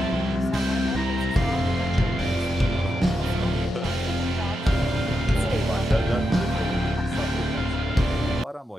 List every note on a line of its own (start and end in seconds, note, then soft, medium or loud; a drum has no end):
0.00 0.13 C3 medium
0.00 0.34 C4 medium
0.00 0.54 C4 medium
0.00 0.10 E4 medium
0.00 0.94 E4 medium
0.00 0.11 G4 medium
0.00 0.13 G4 medium
0.00 1.32 A#4 medium
0.00 0.13 C5 medium
0.00 0.53 E5 loud
0.10 0.46 C2 loud
0.10 0.34 C4 medium
0.10 0.33 E4 medium
0.10 0.32 G4 medium
0.10 0.31 C5 medium
0.32 0.53 C4 medium
0.32 0.53 E4 medium
0.32 0.53 G4 medium
0.32 0.55 C5 medium
0.32 muted distorted electric guitar stroke medium
0.51 0.87 C2 loud
0.51 1.14 C3 loud
0.51 1.15 G3 loud
0.51 0.76 C4 loud
0.51 0.75 E4 loud
0.51 0.73 G4 loud
0.51 0.73 C5 loud
0.51 0.62 G5 medium
0.51 open hi-hat medium
0.62 0.71 G5 medium
0.71 0.95 G4 medium
0.71 0.97 C5 medium
0.71 0.80 G5 medium
0.76 0.94 C4 medium
0.76 0.94 E4 medium
0.80 0.88 G5 medium
0.89 0.97 G5 medium
0.94 1.28 C2 medium
0.94 1.37 C4 medium
0.94 1.34 E4 medium
0.94 1.34 G4 medium
0.94 1.40 C5 loud
0.94 1.04 A#5 loud
1.04 1.12 A#5 medium
1.12 1.38 C5 medium
1.12 1.21 A#5 medium
1.17 1.38 C4 medium
1.17 1.35 E4 medium
1.17 1.34 G4 medium
1.21 1.29 A#5 medium
1.30 1.36 A#5 medium
1.36 2.03 F1 loud
1.36 2.16 F2 loud
1.36 2.18 C3 loud
1.36 1.76 F3 loud
1.36 1.78 A3 medium
1.36 1.79 C4 loud
1.36 4.63 A4 medium
1.36 1.77 F5 loud
1.36 8.44 F5 medium
1.36 1.43 C6 loud
1.36 7.93 D6 medium
1.36 kick loud
1.36 open hi-hat medium
1.40 1.80 F4 loud
1.40 1.51 C6 medium
1.51 1.59 C6 medium
1.60 1.66 C6 medium
1.66 1.74 C6 loud
1.75 2.02 F3 medium
1.75 2.00 A3 medium
1.75 1.99 C4 medium
1.75 2.18 C5 medium
1.75 1.82 C6 medium
1.80 1.98 F4 medium
1.80 1.90 C6 loud
1.91 1.98 C6 medium
1.98 2.20 A3 medium
1.98 2.20 C4 medium
1.98 2.21 F4 medium
1.98 2.06 C6 loud
1.98 kick medium
2.02 2.19 F3 medium
2.02 2.12 C6 medium
2.13 2.18 C6 medium
2.18 2.86 F1 loud
2.18 3.01 F2 loud
2.18 3.01 C3 loud
2.18 2.60 F3 loud
2.18 2.61 A3 loud
2.18 2.62 C4 loud
2.18 3.01 D5 medium
2.18 2.26 D6 loud
2.18 open hi-hat medium
2.22 2.64 F4 loud
2.26 2.34 D6 medium
2.35 2.42 D6 loud
2.42 2.50 D6 medium
2.50 2.58 D6 loud
2.58 2.84 F3 medium
2.58 2.83 A3 medium
2.58 2.66 D6 medium
2.58 kick loud
2.63 2.82 C4 medium
2.63 2.81 F4 loud
2.63 2.72 D6 loud
2.73 2.81 D6 medium
2.81 3.26 F3 medium
2.81 3.25 A3 medium
2.81 3.24 C4 medium
2.81 3.22 F4 medium
2.81 2.89 D6 loud
2.81 muted distorted electric guitar stroke medium
2.90 2.97 D6 medium
3.01 3.69 D1 loud
3.01 3.85 F3 medium
3.01 3.84 F5 loud
3.01 snare loud
3.01 open hi-hat medium
3.23 3.43 F3 medium
3.23 3.44 A3 medium
3.23 3.46 C4 medium
3.23 3.46 F4 medium
3.43 3.67 F3 medium
3.43 3.66 A3 medium
3.43 3.64 C4 medium
3.43 3.63 F4 medium
3.64 3.85 F3 medium
3.64 3.86 A3 medium
3.64 3.87 C4 medium
3.64 3.87 F4 medium
3.64 muted distorted electric guitar stroke medium
3.84 4.51 F1 loud
3.84 4.46 F2 loud
3.84 4.46 C3 loud
3.84 4.08 F3 loud
3.84 4.07 A3 loud
3.84 4.06 C4 loud
3.84 4.04 F4 loud
3.84 open hi-hat medium
4.04 4.26 F3 medium
4.04 4.27 A3 medium
4.04 4.29 C4 medium
4.04 4.29 F4 medium
4.27 4.68 F3 medium
4.27 4.69 A3 loud
4.27 4.70 C4 medium
4.27 4.70 F4 medium
4.44 4.66 F3 medium
4.44 4.66 A3 medium
4.44 4.66 C4 medium
4.44 4.67 F4 medium
4.65 5.00 D1 loud
4.65 5.50 D2 loud
4.65 5.50 A2 loud
4.65 5.09 D3 loud
4.65 5.10 A3 loud
4.65 8.44 C5 medium
4.65 5.08 D5 loud
4.65 4.73 F5 loud
4.65 kick loud
4.65 open hi-hat medium
4.70 5.11 C4 loud
4.70 5.12 F4 loud
4.70 4.81 F5 medium
4.83 4.90 F5 loud
4.90 4.97 F5 medium
4.98 5.05 F5 loud
5.06 5.42 D1 medium
5.06 5.32 D3 medium
5.06 5.49 C5 medium
5.06 5.13 F5 loud
5.10 5.31 A3 medium
5.10 5.30 C4 medium
5.10 5.29 F4 medium
5.10 5.21 F5 loud
5.21 5.28 F5 medium
5.28 5.51 D3 medium
5.28 5.52 A3 medium
5.28 5.53 C4 medium
5.28 5.53 F4 medium
5.28 5.36 F5 loud
5.28 kick loud
5.28 snare soft
5.36 5.44 F5 medium
5.50 5.83 D1 loud
5.50 6.58 D2 loud
5.50 6.32 A2 loud
5.50 5.91 D3 loud
5.50 5.92 A3 loud
5.50 5.94 C4 loud
5.50 5.95 F4 loud
5.50 6.32 D5 medium
5.50 open hi-hat medium
5.91 6.24 D1 medium
5.91 6.15 D3 medium
5.91 6.14 A3 medium
5.91 6.13 C4 medium
5.91 5.98 G5 loud
5.91 kick loud
5.95 6.12 F4 loud
5.95 6.06 G5 medium
6.07 6.14 G5 loud
6.11 6.54 C4 medium
6.11 6.53 F4 medium
6.11 6.21 G5 medium
6.11 muted distorted electric guitar stroke medium
6.15 6.57 D3 medium
6.15 6.56 A3 medium
6.22 6.29 G5 medium
6.32 6.65 D1 loud
6.32 7.15 D3 medium
6.32 7.14 F5 loud
6.32 6.41 G5 loud
6.32 snare loud
6.32 open hi-hat medium
6.42 6.48 G5 medium
6.49 6.57 G5 medium
6.54 6.74 D3 medium
6.54 6.76 A3 medium
6.54 6.76 C4 medium
6.54 6.78 F4 medium
6.54 6.65 G5 medium
6.65 6.72 G5 loud
6.72 7.07 D1 loud
6.72 6.97 D3 medium
6.72 6.96 A3 medium
6.72 6.80 G5 medium
6.77 6.94 C4 medium
6.77 6.94 F4 medium
6.77 6.88 G5 loud
6.89 6.96 G5 medium
6.93 7.16 A3 medium
6.93 7.16 C4 medium
6.93 7.18 F4 medium
6.93 7.04 G5 loud
6.93 muted distorted electric guitar stroke medium
6.98 7.16 D3 medium
7.04 7.12 G5 medium
7.12 7.48 D1 loud
7.12 7.96 D2 loud
7.12 7.77 A2 loud
7.12 7.20 G5 loud
7.12 open hi-hat medium
7.16 7.38 D3 loud
7.16 7.37 A3 loud
7.16 7.34 C4 loud
7.16 7.34 F4 loud
7.21 7.27 G5 medium
7.28 7.36 G5 medium
7.34 7.56 D3 medium
7.34 7.57 A3 medium
7.34 7.58 C4 medium
7.34 7.59 F4 medium
7.34 7.44 G5 medium
7.45 7.51 G5 medium
7.52 7.57 G5 medium
7.57 7.90 D1 medium
7.57 7.97 D3 medium
7.57 7.98 A3 medium
7.57 7.99 C4 medium
7.57 7.99 F4 medium
7.57 7.64 F5 loud
7.65 7.73 F5 medium
7.73 7.97 A3 medium
7.73 7.97 C4 medium
7.73 7.98 F4 medium
7.73 7.82 F5 medium
7.78 7.96 D3 medium
7.83 7.90 F5 medium
7.90 7.98 F5 medium
7.97 8.44 D1 loud
7.97 8.44 D2 medium
7.97 8.44 A2 loud
7.97 8.36 D3 loud
7.97 8.38 A3 loud
7.97 8.39 C4 loud
7.97 8.40 F4 loud
7.97 8.38 D5 medium
7.97 8.06 D5 medium
7.97 8.44 C6 medium
7.97 kick loud
7.97 open hi-hat medium
8.06 8.14 D5 medium
8.14 8.22 D5 medium
8.22 8.28 D5 medium
8.29 8.36 D5 medium
8.36 8.44 D3 medium
8.36 8.44 A3 medium
8.36 8.44 C5 medium
8.36 8.43 D5 medium
8.40 8.44 C4 medium